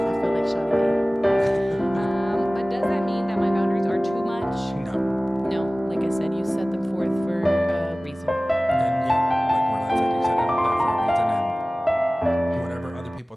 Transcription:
0.00 1.29 A#1 medium
0.00 0.22 A#3 medium
0.00 0.23 D4 medium
0.00 0.23 G4 medium
0.00 0.69 A#4 medium
0.00 0.71 D5 medium
0.00 0.72 E5 medium
0.00 1.29 F5 medium
0.00 1.28 G5 medium
0.00 1.28 A5 medium
0.22 0.69 A#3 soft
0.22 0.69 D4 medium
0.22 0.70 G4 medium
0.71 1.21 A#3 medium
0.71 1.21 D4 soft
0.71 1.21 G4 medium
0.71 1.21 A#4 medium
0.71 1.22 D5 medium
1.24 1.78 C2 medium
1.24 2.79 G4 medium
1.24 2.83 D5 medium
1.79 2.28 G3 soft
1.79 2.28 C4 soft
1.79 2.29 F4 medium
2.33 2.80 G3 medium
2.33 2.80 C4 soft
2.33 2.80 F4 medium
2.83 3.32 G3 medium
2.83 3.32 C4 medium
2.83 3.33 F4 medium
2.83 5.92 G4 medium
2.83 5.96 C5 medium
3.36 3.85 G3 medium
3.36 3.85 C4 medium
3.36 3.85 F4 medium
3.89 4.38 G3 soft
3.89 4.38 C4 soft
3.89 4.38 F4 medium
4.42 4.92 C2 medium
4.94 5.41 G3 soft
4.94 5.41 C4 soft
4.94 5.41 E4 soft
5.44 5.92 G3 soft
5.44 5.92 C4 soft
5.44 5.92 E4 soft
5.95 6.43 G3 soft
5.95 6.44 C4 medium
5.95 6.44 E4 medium
6.48 6.96 G3 soft
6.48 6.96 C4 soft
6.48 6.96 E4 soft
7.00 7.43 G3 medium
7.00 7.43 C4 soft
7.00 7.43 E4 soft
7.43 12.20 F2 medium
7.43 8.29 D5 medium
8.28 8.49 C5 medium
8.50 8.70 E5 medium
8.69 10.61 C3 medium
8.69 9.10 F5 medium
9.10 9.30 A5 loud
9.30 9.51 G5 medium
9.49 9.90 A5 medium
9.90 12.24 A3 medium
9.90 12.24 C4 medium
9.90 12.25 F4 medium
9.90 10.25 G5 medium
10.24 10.38 A5 medium
10.38 10.49 A#5 medium
10.49 10.58 D6 medium
10.58 10.65 C6 medium
10.65 10.73 D6 medium
10.72 10.80 C6 medium
10.80 10.89 A#5 medium
10.88 10.98 A5 medium
10.98 11.09 G5 medium
11.08 11.88 F5 medium
11.87 12.27 E5 medium
12.22 13.19 F2 medium
12.22 13.19 D5 medium

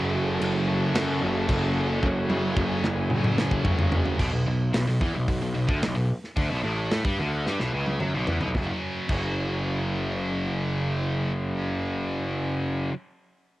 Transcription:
0.00 0.37 F#1 loud
0.00 0.69 F#2 loud
0.00 2.01 F#2 loud
0.00 0.67 C#3 loud
0.00 2.01 C#3 loud
0.00 0.67 F#3 medium
0.00 2.04 F#3 loud
0.00 4.16 F#4 medium
0.00 4.16 A4 medium
0.00 4.16 C#5 medium
0.00 2.02 A5 medium
0.41 0.91 F#1 medium
0.41 crash medium
0.67 1.47 F#2 medium
0.67 1.48 C#3 medium
0.67 1.50 F#3 loud
0.95 1.20 F#2 loud
0.95 snare loud
0.95 crash medium
1.21 1.47 F#1 loud
1.48 1.99 F#1 loud
1.48 2.01 F#2 medium
1.48 2.02 C#3 medium
1.48 2.04 F#3 loud
1.48 kick medium
1.48 crash medium
2.02 2.28 F#1 loud
2.02 2.82 F#2 loud
2.02 4.18 F#2 medium
2.02 4.18 C#3 loud
2.02 2.83 C#3 loud
2.02 2.82 F#3 loud
2.02 4.19 F#3 loud
2.02 4.18 G#5 medium
2.02 kick medium
2.30 2.55 F#1 loud
2.30 high tom medium
2.57 2.82 F#1 loud
2.57 kick loud
2.83 3.09 F#1 loud
2.83 3.64 F#2 medium
2.83 3.64 C#3 medium
2.83 3.63 F#3 medium
2.83 snare medium
3.10 3.61 F#1 medium
3.10 mid tom loud
3.24 mid tom medium
3.38 snare loud
3.51 kick medium
3.65 3.90 F#1 medium
3.65 4.18 F#2 medium
3.65 4.18 C#3 medium
3.65 4.19 F#3 medium
3.65 kick medium
3.65 floor tom loud
3.79 floor tom medium
3.92 4.17 F#1 medium
3.92 floor tom loud
4.05 floor tom medium
4.19 4.32 B1 medium
4.19 4.32 B2 loud
4.19 kick medium
4.19 crash medium
4.33 4.46 B1 medium
4.33 4.45 B2 medium
4.46 4.72 B1 medium
4.46 4.68 B2 medium
4.74 4.86 B1 medium
4.74 4.86 B2 medium
4.74 snare loud
4.74 open hi-hat medium
4.87 5.00 B1 medium
4.87 5.01 B2 medium
4.87 snare soft
5.01 5.14 E2 medium
5.01 5.14 E3 loud
5.01 kick medium
5.14 5.27 B1 medium
5.14 5.27 B2 medium
5.28 5.41 B1 medium
5.28 5.41 B2 medium
5.28 kick medium
5.28 open hi-hat medium
5.42 5.54 B1 medium
5.42 5.54 B2 medium
5.55 5.68 B1 medium
5.55 5.67 B2 medium
5.68 5.81 D2 medium
5.68 5.81 D3 medium
5.68 kick loud
5.82 5.95 B1 medium
5.82 5.94 B2 medium
5.82 snare loud
5.82 open hi-hat medium
5.95 6.09 B1 medium
5.95 6.09 B2 medium
6.24 snare soft
6.36 6.49 D2 medium
6.36 6.49 D3 loud
6.36 kick loud
6.36 open hi-hat soft
6.49 6.63 B1 medium
6.49 6.63 B2 medium
6.63 6.90 A1 medium
6.63 6.90 A2 medium
6.91 7.04 A2 loud
6.91 7.04 A3 medium
6.91 snare medium
6.91 open hi-hat soft
7.05 7.18 G2 medium
7.05 7.18 G3 medium
7.05 kick medium
7.19 7.44 D2 medium
7.19 7.45 D3 loud
7.46 7.59 G2 medium
7.46 7.59 G3 medium
7.46 snare medium
7.60 7.72 B1 medium
7.60 7.72 B2 medium
7.60 snare soft
7.74 7.99 C#2 medium
7.74 8.00 C#3 medium
7.86 high tom medium
8.00 8.13 F#2 medium
8.00 8.13 F#3 medium
8.00 mid tom medium
8.14 8.27 B1 medium
8.14 8.27 B2 medium
8.27 8.40 E2 medium
8.27 8.40 E3 medium
8.27 floor tom medium
8.40 8.54 B1 medium
8.40 8.53 B2 medium
8.40 floor tom medium
8.53 8.70 F#1 medium
8.53 9.07 F#2 medium
8.53 9.10 C#3 medium
8.53 kick medium
8.53 snare medium
8.57 9.11 F#3 loud
9.08 12.87 F#1 medium
9.08 12.90 F#2 medium
9.08 12.93 C#3 medium
9.08 kick medium
9.08 crash medium
9.12 12.94 F#3 medium

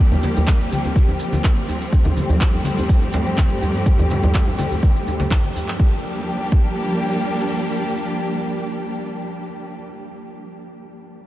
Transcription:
0.00 5.75 F3 medium
0.00 1.88 G3 medium
0.00 1.89 A#3 medium
0.00 5.76 C4 medium
0.00 1.88 G4 medium
0.12 muted conga soft
0.12 high conga medium
0.12 djembe bass medium
0.12 low conga medium
0.12 maracas soft
0.23 djembe slap medium
0.23 djembe tone medium
0.23 high conga medium
0.23 maracas medium
0.37 low conga medium
0.37 djembe bass medium
0.37 maracas soft
0.47 kick loud
0.47 clap loud
0.47 muted conga soft
0.47 djembe tone medium
0.47 maracas soft
0.61 maracas soft
0.72 high conga medium
0.72 maracas medium
0.84 muted conga soft
0.84 djembe tone medium
0.84 maracas soft
0.96 kick loud
0.96 high conga medium
0.96 maracas soft
1.09 djembe tone medium
1.09 maracas soft
1.19 muted conga soft
1.19 maracas loud
1.32 djembe slap medium
1.32 high conga loud
1.32 djembe tone medium
1.32 maracas soft
1.44 kick loud
1.44 clap loud
1.44 maracas soft
1.57 muted conga medium
1.57 maracas soft
1.69 djembe tone medium
1.69 maracas medium
1.81 maracas soft
1.92 5.76 G2 medium
1.92 5.76 G3 medium
1.92 5.76 A3 medium
1.92 5.76 G4 medium
1.92 kick loud
1.92 djembe tone medium
1.92 maracas medium
2.05 muted conga medium
2.05 high conga medium
2.05 low conga loud
2.05 djembe bass medium
2.05 maracas soft
2.17 djembe tone medium
2.17 high conga medium
2.17 maracas medium
2.29 djembe bass medium
2.29 low conga loud
2.29 maracas soft
2.41 kick medium
2.41 clap medium
2.41 muted conga soft
2.41 maracas soft
2.54 djembe tone medium
2.54 maracas soft
2.64 djembe slap medium
2.64 high conga medium
2.64 maracas medium
2.77 muted conga medium
2.77 djembe tone medium
2.77 maracas soft
2.89 kick loud
2.89 maracas soft
3.01 djembe tone medium
3.01 maracas soft
3.12 muted conga soft
3.12 djembe slap loud
3.12 low conga medium
3.12 maracas medium
3.26 maracas soft
3.38 kick medium
3.38 clap loud
3.38 high conga medium
3.38 djembe tone medium
3.38 maracas soft
3.50 muted conga medium
3.50 maracas soft
3.62 djembe tone medium
3.62 maracas medium
3.74 maracas soft
3.86 kick loud
3.86 djembe tone medium
3.86 maracas soft
3.98 muted conga soft
3.98 high conga medium
3.98 low conga medium
3.98 djembe bass medium
3.98 maracas soft
4.10 djembe slap medium
4.10 high conga medium
4.10 maracas medium
4.22 djembe tone medium
4.22 djembe bass medium
4.22 low conga loud
4.22 maracas soft
4.34 kick loud
4.34 clap medium
4.34 muted conga soft
4.34 low conga medium
4.34 maracas soft
4.47 djembe tone medium
4.47 maracas soft
4.59 djembe slap medium
4.59 high conga medium
4.59 maracas medium
4.71 muted conga soft
4.71 djembe tone medium
4.71 maracas soft
4.82 kick loud
4.82 high conga medium
4.82 maracas soft
4.96 maracas soft
5.07 muted conga soft
5.07 djembe tone medium
5.07 maracas medium
5.20 djembe slap medium
5.20 high conga loud
5.20 maracas soft
5.30 kick loud
5.30 clap medium
5.30 djembe tone medium
5.30 maracas soft
5.44 muted conga medium
5.44 maracas soft
5.56 djembe tone medium
5.56 maracas medium
5.68 clap medium
5.68 maracas soft
5.79 9.80 F3 medium
5.79 9.80 G3 medium
5.79 9.80 A#3 medium
5.79 9.80 D4 medium
5.79 9.80 G4 medium
5.79 kick loud
6.52 kick loud

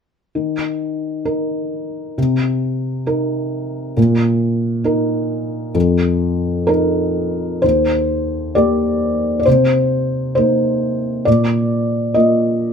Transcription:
0.35 2.14 D#3 soft
1.25 2.13 D#4 soft
1.25 2.13 A#4 soft
2.18 3.94 C3 soft
3.06 3.93 D#4 soft
3.06 3.93 A#4 soft
3.97 5.71 A#2 soft
4.84 5.71 D#4 soft
4.84 5.71 A#4 soft
5.75 7.59 F2 medium
6.68 7.60 D#4 soft
6.68 7.60 A#4 soft
7.62 9.42 D#2 soft
7.62 8.55 C5 medium
8.55 9.43 A#3 soft
8.55 9.43 G4 soft
8.55 9.38 D5 medium
9.39 9.46 D5 soft
9.46 11.23 C3 soft
9.46 10.34 C5 medium
10.35 11.23 A#3 soft
10.35 11.23 D#4 soft
10.35 11.26 C5 medium
11.25 12.72 A#2 soft
11.25 12.15 D5 medium
12.14 12.72 A#3 soft
12.14 12.72 F4 soft
12.14 12.72 D#5 medium

